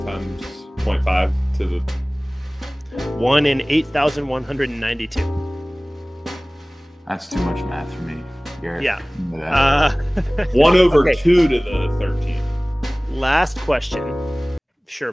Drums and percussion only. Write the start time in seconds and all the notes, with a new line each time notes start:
0.41 snare
0.78 brush sweep, snare
1.88 brush sweep, snare, hi-hat pedal
2.61 snare
2.98 brush sweep, snare
4.07 brush sweep, snare, hi-hat pedal
5.16 brush sweep, snare
6.26 brush sweep, snare, hi-hat pedal
7.36 brush sweep, snare
8.45 brush sweep, snare, hi-hat pedal
9.55 brush sweep, snare
10.64 brush sweep, snare, hi-hat pedal
11.38 snare
11.74 brush sweep
12.83 brush sweep, snare, hi-hat pedal
13.56 snare
13.92 brush sweep